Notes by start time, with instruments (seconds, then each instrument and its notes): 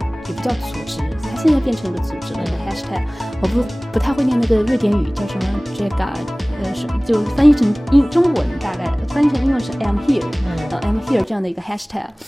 0.00 fingered electric bass A1, synth arpeggio sound G#3, analog polysynth A3 C#4 E4 C#5 G#5, clean electric guitar A4, kick, closed hi-hat
0.13 synth arpeggio sound A3, clean electric guitar A4
0.25 fingered electric bass A2, synth arpeggio sound C#4, clean electric guitar E4, open hi-hat
0.38 fingered electric bass A2, synth arpeggio sound E4, clean electric guitar A4, closed hi-hat
0.49 fingered electric bass A1, synth arpeggio sound G#4, kick, snare, closed hi-hat
0.62 synth arpeggio sound G#3, clean electric guitar G#4
0.74 fingered electric bass A2, synth arpeggio sound A3, clean electric guitar B4, finger snap, open hi-hat
0.87 fingered electric bass A2, synth arpeggio sound E4, closed hi-hat
0.99 fingered electric bass A1, synth arpeggio sound E4, clean electric guitar A4, kick, closed hi-hat
1.11 synth arpeggio sound G#4, kick
1.23 fingered electric bass A2, synth arpeggio sound G#3, analog polysynth A3 C#4 E4 C#5 G#5, clean electric guitar A4, open hi-hat
1.36 fingered electric bass A2, synth arpeggio sound A3, clean electric guitar E5, closed hi-hat
1.48 fingered electric bass A1, synth arpeggio sound C#4, clean electric guitar E4, kick, snare, closed hi-hat
1.61 synth arpeggio sound E4
1.72 fingered electric bass A2, synth arpeggio sound G#4, open hi-hat
1.85 fingered electric bass A2, synth arpeggio sound G#3, closed hi-hat
1.97 fingered electric bass A1, synth arpeggio sound G#3, analog polysynth A3 C#4 E4 C#5 G#5, clean electric guitar A4, kick, closed hi-hat
2.10 synth arpeggio sound A3, clean electric guitar A4
2.22 fingered electric bass A2, synth arpeggio sound C#4, clean electric guitar E4, open hi-hat
2.34 fingered electric bass A2, synth arpeggio sound E4, clean electric guitar A4, closed hi-hat
2.46 fingered electric bass A1, synth arpeggio sound G#4, kick, snare, closed hi-hat
2.59 synth arpeggio sound G#3, clean electric guitar G#4
2.71 fingered electric bass A2, synth arpeggio sound A3, clean electric guitar B4, open hi-hat
2.83 fingered electric bass A2, synth arpeggio sound E4, closed hi-hat
2.96 fingered electric bass A1, synth arpeggio sound E4, clean electric guitar A4, kick, closed hi-hat
3.08 synth arpeggio sound G#4
3.19 fingered electric bass A2, analog polysynth A3 C#4 E4 E5, synth arpeggio sound E4, clean electric guitar A5, open hi-hat
3.33 fingered electric bass A2, synth arpeggio sound C#4, clean electric guitar C#5, kick, closed hi-hat
3.44 fingered electric bass A1, synth arpeggio sound A3, clean electric guitar B4, kick, snare, closed hi-hat
3.57 synth arpeggio sound G#3
3.69 fingered electric bass A2, synth arpeggio sound C#4, open hi-hat
3.82 fingered electric bass A2, synth arpeggio sound E4, closed hi-hat
3.93 fingered electric bass B1, synth arpeggio sound A3, analog polysynth B3 D4 E4 A4 D5, clean electric guitar E4, kick, closed hi-hat
4.07 synth arpeggio sound B3, clean electric guitar E4
4.18 fingered electric bass B2, clean electric guitar B3, synth arpeggio sound D4, open hi-hat
4.31 fingered electric bass B2, synth arpeggio sound E4, clean electric guitar E4, closed hi-hat
4.43 fingered electric bass B1, synth arpeggio sound A4, kick, snare, closed hi-hat
4.56 synth arpeggio sound A3, clean electric guitar D4
4.67 fingered electric bass B2, synth arpeggio sound B3, clean electric guitar F#4, finger snap, open hi-hat
4.80 fingered electric bass B2, synth arpeggio sound E4, closed hi-hat
4.92 fingered electric bass B1, clean electric guitar E4, synth arpeggio sound E4, kick, closed hi-hat
5.05 synth arpeggio sound A4, kick
5.16 fingered electric bass B2, synth arpeggio sound A3, analog polysynth B3 D4 E4 A4 D5, clean electric guitar E4, open hi-hat
5.29 fingered electric bass B2, synth arpeggio sound B3, clean electric guitar B4, closed hi-hat
5.41 fingered electric bass B1, clean electric guitar B3, synth arpeggio sound D4, kick, snare, closed hi-hat
5.54 clean electric guitar D4, synth arpeggio sound E4
5.66 fingered electric bass B2, synth arpeggio sound A4, open hi-hat
5.79 fingered electric bass B2, synth arpeggio sound A3, closed hi-hat
5.89 fingered electric bass B1, synth arpeggio sound A3, analog polysynth B3 D4 E4 A4 D5, clean electric guitar E4, kick, closed hi-hat
6.03 synth arpeggio sound B3, clean electric guitar E4
6.15 fingered electric bass B2, clean electric guitar B3, synth arpeggio sound D4, open hi-hat
6.28 fingered electric bass B2, synth arpeggio sound E4, clean electric guitar E4, closed hi-hat
6.39 fingered electric bass B1, synth arpeggio sound A4, kick, snare, closed hi-hat
6.52 synth arpeggio sound A3, clean electric guitar D4
6.64 fingered electric bass B2, synth arpeggio sound B3, clean electric guitar F#4, open hi-hat
6.77 fingered electric bass B2, synth arpeggio sound E4, closed hi-hat
6.89 fingered electric bass B1, synth arpeggio sound E4, clean electric guitar E4, kick, closed hi-hat
7.01 synth arpeggio sound A4
7.13 fingered electric bass B2, synth arpeggio sound A3, analog polysynth B3 D4 E4 A4 D5, clean electric guitar E4, open hi-hat
7.26 fingered electric bass B2, synth arpeggio sound B3, clean electric guitar B4, kick, closed hi-hat
7.38 fingered electric bass B1, clean electric guitar B3, synth arpeggio sound D4, kick, snare, closed hi-hat
7.51 clean electric guitar D4, synth arpeggio sound E4
7.63 fingered electric bass B2, synth arpeggio sound A4, open hi-hat
7.75 fingered electric bass B2, synth arpeggio sound A3, closed hi-hat
7.86 fingered electric bass B1, synth arpeggio sound A3, analog polysynth B3 D4 E4 A4 D5, clean electric guitar E4, kick, closed hi-hat
8.00 synth arpeggio sound B3, clean electric guitar E4
8.12 fingered electric bass B2, clean electric guitar B3, synth arpeggio sound D4, open hi-hat
8.24 fingered electric bass B2, clean electric guitar E4, synth arpeggio sound E4, closed hi-hat
8.36 fingered electric bass B1, synth arpeggio sound A4, kick, snare, closed hi-hat
8.49 synth arpeggio sound A3, clean electric guitar D4
8.61 fingered electric bass B2, synth arpeggio sound B3, clean electric guitar F#4, finger snap, open hi-hat
8.74 fingered electric bass B2, synth arpeggio sound E4, closed hi-hat
8.85 fingered electric bass B1, clean electric guitar E4, synth arpeggio sound E4, kick, closed hi-hat
8.98 synth arpeggio sound A4, kick
9.09 fingered electric bass B2, synth arpeggio sound A3, analog polysynth B3 D4 E4 A4 D5, clean electric guitar E4, open hi-hat
9.23 fingered electric bass B2, synth arpeggio sound B3, clean electric guitar B4, closed hi-hat
9.35 fingered electric bass B1, clean electric guitar B3, synth arpeggio sound D4, kick, snare, closed hi-hat
9.47 clean electric guitar D4, synth arpeggio sound E4
9.60 fingered electric bass B2, synth arpeggio sound A4, open hi-hat
9.72 fingered electric bass B2, synth arpeggio sound A3, closed hi-hat
9.83 fingered electric bass B1, synth arpeggio sound A3, analog polysynth B3 D4 E4 A4 D5, clean electric guitar E4, kick, closed hi-hat
9.97 synth arpeggio sound B3, clean electric guitar E4
10.09 fingered electric bass B2, clean electric guitar B3, synth arpeggio sound D4, open hi-hat
10.21 fingered electric bass B2, synth arpeggio sound E4, clean electric guitar E4, closed hi-hat
10.33 fingered electric bass B1, synth arpeggio sound A4, kick, snare, closed hi-hat
10.46 synth arpeggio sound A3, clean electric guitar D4
10.58 fingered electric bass B2, synth arpeggio sound B3, clean electric guitar F#4, open hi-hat
10.70 fingered electric bass B2, synth arpeggio sound E4, closed hi-hat
10.82 fingered electric bass B1, synth arpeggio sound E4, clean electric guitar E4, finger snap, kick, closed hi-hat
10.95 synth arpeggio sound A4
11.06 fingered electric bass B2, analog polysynth B3 D4 E4 A4 E5, clean electric guitar E4, synth arpeggio sound A4, open hi-hat
11.20 fingered electric bass B2, synth arpeggio sound A3, clean electric guitar B4, kick, closed hi-hat